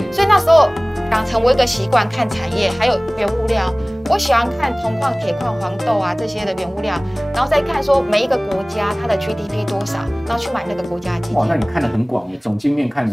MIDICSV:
0, 0, Header, 1, 5, 480
1, 0, Start_track
1, 0, Tempo, 387597
1, 1430, Time_signature, 4, 2, 24, 8
1, 14803, End_track
2, 0, Start_track
2, 0, Title_t, "Alto saxophone"
2, 0, Program_c, 0, 65
2, 0, Note_on_c, 0, 72, 88
2, 225, Note_off_c, 0, 72, 0
2, 232, Note_on_c, 0, 70, 94
2, 678, Note_off_c, 0, 70, 0
2, 725, Note_on_c, 0, 68, 88
2, 1432, Note_on_c, 0, 72, 91
2, 1451, Note_off_c, 0, 68, 0
2, 1671, Note_off_c, 0, 72, 0
2, 2641, Note_on_c, 0, 69, 56
2, 2839, Note_off_c, 0, 69, 0
2, 2887, Note_on_c, 0, 72, 82
2, 3111, Note_off_c, 0, 72, 0
2, 3119, Note_on_c, 0, 70, 89
2, 3559, Note_off_c, 0, 70, 0
2, 3600, Note_on_c, 0, 69, 92
2, 4320, Note_on_c, 0, 72, 88
2, 4338, Note_off_c, 0, 69, 0
2, 4552, Note_off_c, 0, 72, 0
2, 5512, Note_on_c, 0, 74, 82
2, 5759, Note_on_c, 0, 77, 91
2, 5778, Note_off_c, 0, 74, 0
2, 6004, Note_on_c, 0, 76, 90
2, 6022, Note_off_c, 0, 77, 0
2, 6484, Note_on_c, 0, 74, 95
2, 6503, Note_off_c, 0, 76, 0
2, 7187, Note_off_c, 0, 74, 0
2, 7194, Note_on_c, 0, 72, 80
2, 7336, Note_off_c, 0, 72, 0
2, 9357, Note_on_c, 0, 69, 90
2, 9600, Note_on_c, 0, 67, 81
2, 9619, Note_off_c, 0, 69, 0
2, 9833, Note_on_c, 0, 65, 89
2, 9851, Note_off_c, 0, 67, 0
2, 10081, Note_on_c, 0, 64, 78
2, 10099, Note_off_c, 0, 65, 0
2, 10315, Note_off_c, 0, 64, 0
2, 10327, Note_on_c, 0, 67, 102
2, 10578, Note_on_c, 0, 65, 82
2, 10597, Note_off_c, 0, 67, 0
2, 10806, Note_on_c, 0, 69, 105
2, 10825, Note_off_c, 0, 65, 0
2, 11041, Note_on_c, 0, 67, 90
2, 11059, Note_off_c, 0, 69, 0
2, 11261, Note_off_c, 0, 67, 0
2, 11269, Note_on_c, 0, 66, 87
2, 11515, Note_on_c, 0, 64, 78
2, 11534, Note_off_c, 0, 66, 0
2, 11735, Note_off_c, 0, 64, 0
2, 11742, Note_on_c, 0, 63, 83
2, 11991, Note_on_c, 0, 61, 72
2, 12010, Note_off_c, 0, 63, 0
2, 12217, Note_off_c, 0, 61, 0
2, 12224, Note_on_c, 0, 64, 80
2, 12488, Note_on_c, 0, 67, 81
2, 12506, Note_off_c, 0, 64, 0
2, 12726, Note_on_c, 0, 70, 84
2, 12745, Note_off_c, 0, 67, 0
2, 12977, Note_on_c, 0, 72, 81
2, 12996, Note_off_c, 0, 70, 0
2, 13444, Note_off_c, 0, 72, 0
2, 14636, Note_on_c, 0, 69, 83
2, 14803, Note_off_c, 0, 69, 0
2, 14803, End_track
3, 0, Start_track
3, 0, Title_t, "Grand piano"
3, 0, Program_c, 1, 0
3, 0, Note_on_c, 1, 53, 70
3, 2, Note_on_c, 1, 65, 65
3, 5, Note_on_c, 1, 67, 69
3, 390, Note_off_c, 1, 53, 0
3, 391, Note_off_c, 1, 65, 0
3, 393, Note_off_c, 1, 67, 0
3, 480, Note_on_c, 1, 52, 62
3, 483, Note_on_c, 1, 64, 66
3, 490, Note_on_c, 1, 66, 67
3, 673, Note_off_c, 1, 52, 0
3, 675, Note_off_c, 1, 64, 0
3, 679, Note_off_c, 1, 66, 0
3, 719, Note_on_c, 1, 52, 70
3, 721, Note_on_c, 1, 64, 66
3, 732, Note_on_c, 1, 66, 77
3, 1109, Note_off_c, 1, 52, 0
3, 1110, Note_off_c, 1, 64, 0
3, 1116, Note_off_c, 1, 66, 0
3, 1195, Note_on_c, 1, 53, 88
3, 1195, Note_on_c, 1, 65, 81
3, 1201, Note_on_c, 1, 77, 85
3, 1586, Note_off_c, 1, 65, 0
3, 1587, Note_off_c, 1, 53, 0
3, 1590, Note_off_c, 1, 77, 0
3, 1667, Note_on_c, 1, 57, 80
3, 1669, Note_on_c, 1, 69, 72
3, 1674, Note_on_c, 1, 72, 72
3, 1865, Note_off_c, 1, 57, 0
3, 1866, Note_off_c, 1, 69, 0
3, 1869, Note_off_c, 1, 72, 0
3, 1910, Note_on_c, 1, 65, 79
3, 1913, Note_on_c, 1, 53, 75
3, 1914, Note_on_c, 1, 77, 81
3, 2106, Note_off_c, 1, 65, 0
3, 2108, Note_off_c, 1, 53, 0
3, 2109, Note_off_c, 1, 77, 0
3, 2149, Note_on_c, 1, 57, 70
3, 2152, Note_on_c, 1, 69, 75
3, 2160, Note_on_c, 1, 72, 73
3, 2542, Note_off_c, 1, 57, 0
3, 2544, Note_off_c, 1, 69, 0
3, 2548, Note_off_c, 1, 72, 0
3, 2627, Note_on_c, 1, 57, 77
3, 2633, Note_on_c, 1, 69, 76
3, 2639, Note_on_c, 1, 72, 79
3, 3021, Note_off_c, 1, 57, 0
3, 3024, Note_off_c, 1, 69, 0
3, 3027, Note_off_c, 1, 72, 0
3, 3104, Note_on_c, 1, 53, 85
3, 3109, Note_on_c, 1, 65, 83
3, 3114, Note_on_c, 1, 77, 88
3, 3302, Note_off_c, 1, 53, 0
3, 3305, Note_off_c, 1, 65, 0
3, 3308, Note_off_c, 1, 77, 0
3, 3350, Note_on_c, 1, 53, 84
3, 3358, Note_on_c, 1, 65, 81
3, 3363, Note_on_c, 1, 77, 83
3, 3742, Note_off_c, 1, 53, 0
3, 3746, Note_off_c, 1, 65, 0
3, 3750, Note_off_c, 1, 77, 0
3, 3820, Note_on_c, 1, 57, 70
3, 3823, Note_on_c, 1, 69, 68
3, 3830, Note_on_c, 1, 72, 70
3, 4216, Note_off_c, 1, 57, 0
3, 4217, Note_off_c, 1, 69, 0
3, 4221, Note_off_c, 1, 72, 0
3, 4308, Note_on_c, 1, 57, 75
3, 4309, Note_on_c, 1, 69, 65
3, 4315, Note_on_c, 1, 72, 67
3, 4503, Note_off_c, 1, 57, 0
3, 4504, Note_off_c, 1, 69, 0
3, 4508, Note_off_c, 1, 72, 0
3, 4534, Note_on_c, 1, 57, 74
3, 4536, Note_on_c, 1, 69, 71
3, 4540, Note_on_c, 1, 72, 70
3, 4932, Note_off_c, 1, 57, 0
3, 4933, Note_off_c, 1, 69, 0
3, 4936, Note_off_c, 1, 72, 0
3, 5015, Note_on_c, 1, 50, 83
3, 5017, Note_on_c, 1, 62, 88
3, 5022, Note_on_c, 1, 74, 80
3, 5216, Note_off_c, 1, 50, 0
3, 5217, Note_off_c, 1, 62, 0
3, 5220, Note_off_c, 1, 74, 0
3, 5503, Note_on_c, 1, 53, 71
3, 5508, Note_on_c, 1, 65, 72
3, 5511, Note_on_c, 1, 69, 67
3, 5897, Note_off_c, 1, 53, 0
3, 5900, Note_off_c, 1, 65, 0
3, 5902, Note_off_c, 1, 69, 0
3, 5977, Note_on_c, 1, 53, 70
3, 5983, Note_on_c, 1, 65, 67
3, 5985, Note_on_c, 1, 69, 66
3, 6374, Note_off_c, 1, 53, 0
3, 6377, Note_off_c, 1, 65, 0
3, 6379, Note_off_c, 1, 69, 0
3, 6461, Note_on_c, 1, 50, 83
3, 6465, Note_on_c, 1, 62, 77
3, 6465, Note_on_c, 1, 74, 82
3, 6659, Note_off_c, 1, 50, 0
3, 6662, Note_off_c, 1, 62, 0
3, 6662, Note_off_c, 1, 74, 0
3, 6696, Note_on_c, 1, 53, 66
3, 6697, Note_on_c, 1, 65, 73
3, 6703, Note_on_c, 1, 69, 67
3, 7094, Note_off_c, 1, 53, 0
3, 7094, Note_off_c, 1, 65, 0
3, 7098, Note_off_c, 1, 69, 0
3, 7174, Note_on_c, 1, 51, 75
3, 7178, Note_on_c, 1, 63, 81
3, 7184, Note_on_c, 1, 75, 77
3, 7375, Note_off_c, 1, 51, 0
3, 7378, Note_off_c, 1, 63, 0
3, 7382, Note_off_c, 1, 75, 0
3, 7423, Note_on_c, 1, 51, 82
3, 7425, Note_on_c, 1, 63, 80
3, 7433, Note_on_c, 1, 75, 88
3, 7818, Note_off_c, 1, 51, 0
3, 7820, Note_off_c, 1, 63, 0
3, 7824, Note_off_c, 1, 75, 0
3, 7896, Note_on_c, 1, 54, 71
3, 7898, Note_on_c, 1, 66, 73
3, 7900, Note_on_c, 1, 69, 68
3, 8295, Note_off_c, 1, 54, 0
3, 8295, Note_off_c, 1, 66, 0
3, 8297, Note_off_c, 1, 69, 0
3, 8383, Note_on_c, 1, 50, 83
3, 8386, Note_on_c, 1, 62, 87
3, 8393, Note_on_c, 1, 74, 81
3, 8582, Note_off_c, 1, 50, 0
3, 8583, Note_off_c, 1, 62, 0
3, 8588, Note_off_c, 1, 74, 0
3, 8624, Note_on_c, 1, 54, 75
3, 8632, Note_on_c, 1, 66, 73
3, 8632, Note_on_c, 1, 69, 69
3, 8822, Note_off_c, 1, 54, 0
3, 8827, Note_off_c, 1, 66, 0
3, 8827, Note_off_c, 1, 69, 0
3, 8868, Note_on_c, 1, 50, 86
3, 8873, Note_on_c, 1, 62, 85
3, 8875, Note_on_c, 1, 74, 89
3, 9262, Note_off_c, 1, 50, 0
3, 9265, Note_off_c, 1, 62, 0
3, 9266, Note_off_c, 1, 74, 0
3, 9343, Note_on_c, 1, 53, 79
3, 9347, Note_on_c, 1, 67, 74
3, 9349, Note_on_c, 1, 65, 70
3, 9739, Note_off_c, 1, 53, 0
3, 9741, Note_off_c, 1, 67, 0
3, 9743, Note_off_c, 1, 65, 0
3, 9828, Note_on_c, 1, 53, 75
3, 9833, Note_on_c, 1, 65, 69
3, 9836, Note_on_c, 1, 67, 73
3, 10222, Note_off_c, 1, 53, 0
3, 10225, Note_off_c, 1, 65, 0
3, 10227, Note_off_c, 1, 67, 0
3, 10310, Note_on_c, 1, 62, 80
3, 10311, Note_on_c, 1, 50, 77
3, 10315, Note_on_c, 1, 74, 80
3, 10507, Note_off_c, 1, 50, 0
3, 10507, Note_off_c, 1, 62, 0
3, 10510, Note_off_c, 1, 74, 0
3, 10556, Note_on_c, 1, 55, 70
3, 10561, Note_on_c, 1, 65, 72
3, 10565, Note_on_c, 1, 67, 72
3, 10947, Note_off_c, 1, 55, 0
3, 10951, Note_off_c, 1, 65, 0
3, 10953, Note_off_c, 1, 67, 0
3, 11039, Note_on_c, 1, 50, 83
3, 11039, Note_on_c, 1, 62, 81
3, 11048, Note_on_c, 1, 74, 78
3, 11232, Note_off_c, 1, 50, 0
3, 11232, Note_off_c, 1, 62, 0
3, 11237, Note_off_c, 1, 74, 0
3, 11276, Note_on_c, 1, 50, 88
3, 11277, Note_on_c, 1, 62, 83
3, 11280, Note_on_c, 1, 74, 90
3, 11668, Note_off_c, 1, 50, 0
3, 11668, Note_off_c, 1, 62, 0
3, 11670, Note_off_c, 1, 74, 0
3, 11750, Note_on_c, 1, 52, 70
3, 11754, Note_on_c, 1, 64, 70
3, 11764, Note_on_c, 1, 67, 67
3, 12144, Note_off_c, 1, 52, 0
3, 12147, Note_off_c, 1, 64, 0
3, 12152, Note_off_c, 1, 67, 0
3, 12231, Note_on_c, 1, 49, 84
3, 12238, Note_on_c, 1, 61, 75
3, 12241, Note_on_c, 1, 73, 82
3, 12428, Note_off_c, 1, 49, 0
3, 12432, Note_off_c, 1, 61, 0
3, 12434, Note_off_c, 1, 73, 0
3, 12474, Note_on_c, 1, 52, 68
3, 12474, Note_on_c, 1, 64, 69
3, 12479, Note_on_c, 1, 67, 73
3, 12669, Note_off_c, 1, 64, 0
3, 12670, Note_off_c, 1, 52, 0
3, 12672, Note_off_c, 1, 67, 0
3, 12699, Note_on_c, 1, 50, 82
3, 12703, Note_on_c, 1, 62, 81
3, 12708, Note_on_c, 1, 74, 78
3, 13097, Note_off_c, 1, 50, 0
3, 13100, Note_off_c, 1, 62, 0
3, 13103, Note_off_c, 1, 74, 0
3, 13193, Note_on_c, 1, 53, 73
3, 13194, Note_on_c, 1, 65, 71
3, 13201, Note_on_c, 1, 69, 70
3, 13585, Note_off_c, 1, 53, 0
3, 13586, Note_off_c, 1, 65, 0
3, 13590, Note_off_c, 1, 69, 0
3, 13665, Note_on_c, 1, 53, 75
3, 13670, Note_on_c, 1, 65, 69
3, 13672, Note_on_c, 1, 69, 70
3, 14060, Note_off_c, 1, 53, 0
3, 14063, Note_off_c, 1, 65, 0
3, 14065, Note_off_c, 1, 69, 0
3, 14139, Note_on_c, 1, 50, 84
3, 14144, Note_on_c, 1, 62, 81
3, 14147, Note_on_c, 1, 74, 81
3, 14340, Note_off_c, 1, 50, 0
3, 14343, Note_off_c, 1, 62, 0
3, 14344, Note_off_c, 1, 74, 0
3, 14385, Note_on_c, 1, 53, 71
3, 14387, Note_on_c, 1, 65, 67
3, 14393, Note_on_c, 1, 69, 71
3, 14780, Note_off_c, 1, 53, 0
3, 14781, Note_off_c, 1, 65, 0
3, 14784, Note_off_c, 1, 69, 0
3, 14803, End_track
4, 0, Start_track
4, 0, Title_t, "Upright bass"
4, 0, Program_c, 2, 32
4, 0, Note_on_c, 2, 31, 86
4, 164, Note_off_c, 2, 31, 0
4, 234, Note_on_c, 2, 30, 96
4, 903, Note_off_c, 2, 30, 0
4, 947, Note_on_c, 2, 29, 88
4, 2073, Note_off_c, 2, 29, 0
4, 2139, Note_on_c, 2, 33, 92
4, 2814, Note_off_c, 2, 33, 0
4, 2858, Note_on_c, 2, 29, 93
4, 3987, Note_off_c, 2, 29, 0
4, 4058, Note_on_c, 2, 36, 100
4, 4732, Note_off_c, 2, 36, 0
4, 4789, Note_on_c, 2, 38, 90
4, 5913, Note_off_c, 2, 38, 0
4, 5977, Note_on_c, 2, 33, 86
4, 6652, Note_off_c, 2, 33, 0
4, 6702, Note_on_c, 2, 33, 87
4, 7831, Note_off_c, 2, 33, 0
4, 7894, Note_on_c, 2, 38, 92
4, 8572, Note_off_c, 2, 38, 0
4, 8625, Note_on_c, 2, 31, 85
4, 9754, Note_off_c, 2, 31, 0
4, 9819, Note_on_c, 2, 38, 88
4, 10495, Note_off_c, 2, 38, 0
4, 10539, Note_on_c, 2, 40, 84
4, 11672, Note_off_c, 2, 40, 0
4, 11742, Note_on_c, 2, 33, 95
4, 12417, Note_off_c, 2, 33, 0
4, 12463, Note_on_c, 2, 38, 87
4, 13593, Note_off_c, 2, 38, 0
4, 13666, Note_on_c, 2, 33, 97
4, 14338, Note_off_c, 2, 33, 0
4, 14384, Note_on_c, 2, 39, 95
4, 14803, Note_off_c, 2, 39, 0
4, 14803, End_track
5, 0, Start_track
5, 0, Title_t, "Drums"
5, 0, Note_on_c, 9, 60, 61
5, 120, Note_off_c, 9, 60, 0
5, 227, Note_on_c, 9, 70, 68
5, 233, Note_on_c, 9, 60, 35
5, 350, Note_off_c, 9, 70, 0
5, 357, Note_off_c, 9, 60, 0
5, 465, Note_on_c, 9, 70, 87
5, 467, Note_on_c, 9, 60, 66
5, 589, Note_off_c, 9, 70, 0
5, 591, Note_off_c, 9, 60, 0
5, 701, Note_on_c, 9, 70, 29
5, 710, Note_on_c, 9, 60, 37
5, 825, Note_off_c, 9, 70, 0
5, 834, Note_off_c, 9, 60, 0
5, 943, Note_on_c, 9, 70, 28
5, 948, Note_on_c, 9, 60, 70
5, 948, Note_on_c, 9, 61, 87
5, 1067, Note_off_c, 9, 70, 0
5, 1072, Note_off_c, 9, 60, 0
5, 1072, Note_off_c, 9, 61, 0
5, 1183, Note_on_c, 9, 70, 74
5, 1189, Note_on_c, 9, 60, 38
5, 1307, Note_off_c, 9, 70, 0
5, 1313, Note_off_c, 9, 60, 0
5, 1419, Note_on_c, 9, 60, 73
5, 1420, Note_on_c, 9, 70, 94
5, 1543, Note_off_c, 9, 60, 0
5, 1544, Note_off_c, 9, 70, 0
5, 1664, Note_on_c, 9, 70, 31
5, 1788, Note_off_c, 9, 70, 0
5, 1905, Note_on_c, 9, 60, 59
5, 1911, Note_on_c, 9, 70, 30
5, 2029, Note_off_c, 9, 60, 0
5, 2035, Note_off_c, 9, 70, 0
5, 2148, Note_on_c, 9, 70, 69
5, 2272, Note_off_c, 9, 70, 0
5, 2384, Note_on_c, 9, 70, 91
5, 2385, Note_on_c, 9, 60, 75
5, 2508, Note_off_c, 9, 60, 0
5, 2508, Note_off_c, 9, 70, 0
5, 2628, Note_on_c, 9, 70, 29
5, 2752, Note_off_c, 9, 70, 0
5, 2863, Note_on_c, 9, 60, 71
5, 2863, Note_on_c, 9, 61, 92
5, 2868, Note_on_c, 9, 70, 29
5, 2987, Note_off_c, 9, 60, 0
5, 2987, Note_off_c, 9, 61, 0
5, 2991, Note_off_c, 9, 70, 0
5, 3109, Note_on_c, 9, 70, 72
5, 3233, Note_off_c, 9, 70, 0
5, 3343, Note_on_c, 9, 60, 73
5, 3346, Note_on_c, 9, 70, 90
5, 3467, Note_off_c, 9, 60, 0
5, 3470, Note_off_c, 9, 70, 0
5, 3591, Note_on_c, 9, 70, 30
5, 3715, Note_off_c, 9, 70, 0
5, 3817, Note_on_c, 9, 60, 58
5, 3834, Note_on_c, 9, 70, 28
5, 3940, Note_off_c, 9, 60, 0
5, 3958, Note_off_c, 9, 70, 0
5, 4061, Note_on_c, 9, 60, 87
5, 4068, Note_on_c, 9, 70, 73
5, 4185, Note_off_c, 9, 60, 0
5, 4192, Note_off_c, 9, 70, 0
5, 4311, Note_on_c, 9, 70, 92
5, 4435, Note_off_c, 9, 70, 0
5, 4546, Note_on_c, 9, 61, 73
5, 4556, Note_on_c, 9, 70, 29
5, 4670, Note_off_c, 9, 61, 0
5, 4680, Note_off_c, 9, 70, 0
5, 4792, Note_on_c, 9, 70, 32
5, 4916, Note_off_c, 9, 70, 0
5, 5026, Note_on_c, 9, 61, 96
5, 5038, Note_on_c, 9, 70, 75
5, 5150, Note_off_c, 9, 61, 0
5, 5162, Note_off_c, 9, 70, 0
5, 5268, Note_on_c, 9, 60, 71
5, 5275, Note_on_c, 9, 70, 83
5, 5392, Note_off_c, 9, 60, 0
5, 5399, Note_off_c, 9, 70, 0
5, 5509, Note_on_c, 9, 70, 27
5, 5632, Note_off_c, 9, 70, 0
5, 5741, Note_on_c, 9, 60, 60
5, 5749, Note_on_c, 9, 70, 27
5, 5865, Note_off_c, 9, 60, 0
5, 5872, Note_off_c, 9, 70, 0
5, 5990, Note_on_c, 9, 70, 67
5, 6114, Note_off_c, 9, 70, 0
5, 6218, Note_on_c, 9, 60, 67
5, 6230, Note_on_c, 9, 70, 88
5, 6342, Note_off_c, 9, 60, 0
5, 6354, Note_off_c, 9, 70, 0
5, 6469, Note_on_c, 9, 70, 27
5, 6593, Note_off_c, 9, 70, 0
5, 6696, Note_on_c, 9, 60, 69
5, 6696, Note_on_c, 9, 61, 80
5, 6710, Note_on_c, 9, 70, 29
5, 6820, Note_off_c, 9, 60, 0
5, 6820, Note_off_c, 9, 61, 0
5, 6834, Note_off_c, 9, 70, 0
5, 6943, Note_on_c, 9, 70, 69
5, 7067, Note_off_c, 9, 70, 0
5, 7176, Note_on_c, 9, 60, 69
5, 7183, Note_on_c, 9, 70, 88
5, 7300, Note_off_c, 9, 60, 0
5, 7306, Note_off_c, 9, 70, 0
5, 7427, Note_on_c, 9, 70, 30
5, 7551, Note_off_c, 9, 70, 0
5, 7660, Note_on_c, 9, 60, 59
5, 7665, Note_on_c, 9, 70, 28
5, 7784, Note_off_c, 9, 60, 0
5, 7788, Note_off_c, 9, 70, 0
5, 7901, Note_on_c, 9, 70, 70
5, 7906, Note_on_c, 9, 60, 34
5, 8025, Note_off_c, 9, 70, 0
5, 8030, Note_off_c, 9, 60, 0
5, 8146, Note_on_c, 9, 60, 65
5, 8151, Note_on_c, 9, 70, 91
5, 8270, Note_off_c, 9, 60, 0
5, 8275, Note_off_c, 9, 70, 0
5, 8386, Note_on_c, 9, 60, 32
5, 8389, Note_on_c, 9, 70, 28
5, 8510, Note_off_c, 9, 60, 0
5, 8513, Note_off_c, 9, 70, 0
5, 8620, Note_on_c, 9, 60, 69
5, 8620, Note_on_c, 9, 61, 84
5, 8631, Note_on_c, 9, 70, 30
5, 8744, Note_off_c, 9, 60, 0
5, 8744, Note_off_c, 9, 61, 0
5, 8754, Note_off_c, 9, 70, 0
5, 8863, Note_on_c, 9, 60, 34
5, 8866, Note_on_c, 9, 70, 69
5, 8987, Note_off_c, 9, 60, 0
5, 8990, Note_off_c, 9, 70, 0
5, 9095, Note_on_c, 9, 60, 71
5, 9107, Note_on_c, 9, 70, 88
5, 9219, Note_off_c, 9, 60, 0
5, 9231, Note_off_c, 9, 70, 0
5, 9349, Note_on_c, 9, 70, 27
5, 9473, Note_off_c, 9, 70, 0
5, 9582, Note_on_c, 9, 60, 57
5, 9587, Note_on_c, 9, 70, 29
5, 9706, Note_off_c, 9, 60, 0
5, 9711, Note_off_c, 9, 70, 0
5, 9828, Note_on_c, 9, 70, 74
5, 9952, Note_off_c, 9, 70, 0
5, 10063, Note_on_c, 9, 60, 67
5, 10064, Note_on_c, 9, 70, 93
5, 10187, Note_off_c, 9, 60, 0
5, 10188, Note_off_c, 9, 70, 0
5, 10309, Note_on_c, 9, 70, 29
5, 10433, Note_off_c, 9, 70, 0
5, 10545, Note_on_c, 9, 60, 69
5, 10545, Note_on_c, 9, 61, 81
5, 10550, Note_on_c, 9, 70, 30
5, 10669, Note_off_c, 9, 60, 0
5, 10669, Note_off_c, 9, 61, 0
5, 10673, Note_off_c, 9, 70, 0
5, 10793, Note_on_c, 9, 70, 69
5, 10917, Note_off_c, 9, 70, 0
5, 11029, Note_on_c, 9, 60, 75
5, 11036, Note_on_c, 9, 70, 90
5, 11153, Note_off_c, 9, 60, 0
5, 11160, Note_off_c, 9, 70, 0
5, 11274, Note_on_c, 9, 70, 28
5, 11398, Note_off_c, 9, 70, 0
5, 11511, Note_on_c, 9, 60, 62
5, 11514, Note_on_c, 9, 70, 29
5, 11634, Note_off_c, 9, 60, 0
5, 11638, Note_off_c, 9, 70, 0
5, 11749, Note_on_c, 9, 60, 34
5, 11755, Note_on_c, 9, 70, 70
5, 11873, Note_off_c, 9, 60, 0
5, 11878, Note_off_c, 9, 70, 0
5, 11985, Note_on_c, 9, 60, 99
5, 11986, Note_on_c, 9, 70, 98
5, 12109, Note_off_c, 9, 60, 0
5, 12110, Note_off_c, 9, 70, 0
5, 12146, Note_on_c, 9, 60, 73
5, 12232, Note_on_c, 9, 70, 28
5, 12270, Note_off_c, 9, 60, 0
5, 12356, Note_off_c, 9, 70, 0
5, 12472, Note_on_c, 9, 70, 28
5, 12596, Note_off_c, 9, 70, 0
5, 12713, Note_on_c, 9, 70, 69
5, 12787, Note_on_c, 9, 61, 76
5, 12837, Note_off_c, 9, 70, 0
5, 12911, Note_off_c, 9, 61, 0
5, 12947, Note_on_c, 9, 70, 90
5, 12948, Note_on_c, 9, 60, 70
5, 13071, Note_off_c, 9, 70, 0
5, 13072, Note_off_c, 9, 60, 0
5, 13195, Note_on_c, 9, 70, 27
5, 13319, Note_off_c, 9, 70, 0
5, 13427, Note_on_c, 9, 60, 59
5, 13438, Note_on_c, 9, 70, 30
5, 13551, Note_off_c, 9, 60, 0
5, 13561, Note_off_c, 9, 70, 0
5, 13679, Note_on_c, 9, 70, 71
5, 13803, Note_off_c, 9, 70, 0
5, 13911, Note_on_c, 9, 60, 68
5, 13915, Note_on_c, 9, 70, 92
5, 14035, Note_off_c, 9, 60, 0
5, 14039, Note_off_c, 9, 70, 0
5, 14152, Note_on_c, 9, 70, 28
5, 14276, Note_off_c, 9, 70, 0
5, 14387, Note_on_c, 9, 70, 30
5, 14388, Note_on_c, 9, 60, 75
5, 14388, Note_on_c, 9, 61, 83
5, 14511, Note_off_c, 9, 70, 0
5, 14512, Note_off_c, 9, 60, 0
5, 14512, Note_off_c, 9, 61, 0
5, 14622, Note_on_c, 9, 70, 67
5, 14746, Note_off_c, 9, 70, 0
5, 14803, End_track
0, 0, End_of_file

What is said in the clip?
所以那时候。养成我一个习惯，看产业，还有原物料。我喜欢看铜矿、铁矿、黄豆啊这些的原物料，然后再看说每一个国家它的 GDP 多少，然后去买那个国家的基金。哇，那你看的很广耶，总经面看。